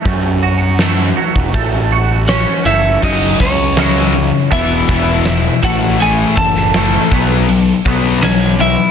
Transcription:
<<
  \new Staff \with { instrumentName = "Clean electric guitar" } { \time 4/4 \key fis \dorian \tempo 4 = 81 r2. <cis' cis''>8 <e' e''>8 | <dis' dis''>8 <cis' cis''>4. <e' e''>4. <fis' fis''>8 | <gis' gis''>8 <a' a''>2~ <a' a''>8 <cis' cis''>8 <e' e''>8 | }
  \new Staff \with { instrumentName = "Clean electric guitar" } { \clef bass \time 4/4 \key fis \dorian <fis, a cis' fis'>8 fis'8 a8 fis8 a8 fis'8 cis'8 a8 | <fis, cis fis>8 <fis, cis>8 <fis, cis fis>8 <fis, cis>8 <e, b, e>8 <e, b, e>8 r8 <a, e a>8 | <a, e a>8 r8 <a, e a>8 <b, fis b>8 <b, fis>8 <b, fis b>8 <b, fis>8 <b, fis>8 | }
  \new Staff \with { instrumentName = "Overdriven electric guitar" } { \clef bass \time 4/4 \key fis \dorian r1 | <fis, cis fis>8 <fis, cis>8 <fis, cis fis>8 <fis, cis>8 <e, b, e>8 <e, b, e>8 <e, b,>8 <a, e a>8 | <a, e a>8 <a, e>8 <a, e a>8 <b, fis b>8 <b, fis>8 <b, fis b>8 <b, fis>8 <b, fis>8 | }
  \new Staff \with { instrumentName = "Picked electric bass" } { \clef bass \time 4/4 \key fis \dorian fis,4.~ fis,16 dis,,16 a,,4. fis,,8 | fis,,8 cis,4. e,,8 e,,4 a,,8~ | a,,8 fis,,4 b,,4 b,,4. | }
  \new DrumStaff \with { instrumentName = "Drums" } \drummode { \time 4/4 <hho bd>4 <hho sn>8. bd16 <hho bd>4 <hho sn>4 | <cymc bd>8 <hho bd>8 <hho sn>8 hho8 <hho bd>8 <hho bd>8 <hho sn>8 <hho bd>8 | hho8 <hho bd>16 sn16 <hho sn>8 <hho bd>8 hho8 <hho bd>8 <hho sn>8 hho8 | }
>>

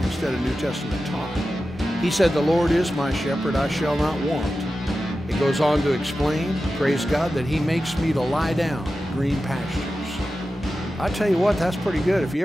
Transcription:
<<
  \new Staff \with { instrumentName = "Distorted electric guitar" } { \clef bass \time 4/4 \key e \minor \tempo 4 = 136 <e, e>8 <d d'>4 <d d'>4 <b, b>8 <a, a>8 e,8 | <ais, ais>8 <g, g>4 <e, e>4 <g, g>8 <a, a>4 | <e, e>8 <d d'>4 <d d'>4 <b, b>8 <a, a>8 e,8 | <ais, ais>8 <g, g>4 <d d'>4. <a, a>8 <ais, ais>8 |
<e, b, e>8 <e, b,>8 <e, b,>8 <e, b, e>8 <e, b,>8 <e, b, e>8 <e, b,>8 <e, b,>8 | <e, b, e>8 <e, b,>8 <e, b,>8 <e, b, e>8 <d a d'>8 <d a d'>8 <b, fis b>8 <b, fis>8 | <e, b, e>8 <e, b,>8 <e, b,>8 <e, b, e>8 <e, b,>8 <e, b, e>8 <e, b,>8 <e, b,>8 | }
  \new Staff \with { instrumentName = "Picked electric bass" } { \clef bass \time 4/4 \key e \minor e,,8 d,4 d,4 b,,8 a,,8 e,,8 | ais,,8 g,,4 e,,4 g,,8 a,,4 | e,,8 d,4 d,4 b,,8 a,,8 e,,8 | ais,,8 g,,4 d,4. a,,8 ais,,8 |
e,,4 a,,8 b,,8 d,8 b,,8 c,4 | e,,4 g,,8 c,8 d,4 b,,4 | e,,4 a,,8 b,,8 d,8 b,,8 c,4 | }
  \new DrumStaff \with { instrumentName = "Drums" } \drummode { \time 4/4 <cymc bd sn>4 <cymc bd sn>4 <cymc bd sn>4 <cymc bd sn>4 | <cymc bd sn>4 <cymc bd sn>4 <cymc bd sn>4 <cymc bd sn>4 | <cymc bd sn>4 <cymc bd sn>4 <cymc bd sn>4 <cymc bd sn>4 | <cymc bd sn>4 <cymc bd sn>4 <bd sn>16 sn8 sn16 <bd sn>8 sn16 sn16 |
<cymc bd sn>4 <hho bd sn>4 <hho bd sn>4 <hho bd sn>4 | <hho bd sn>4 <hho bd sn>4 <hho bd sn>4 <hho bd sn>4 | <cymc bd sn>4 <hho bd sn>4 <hho bd sn>4 <hho bd sn>4 | }
>>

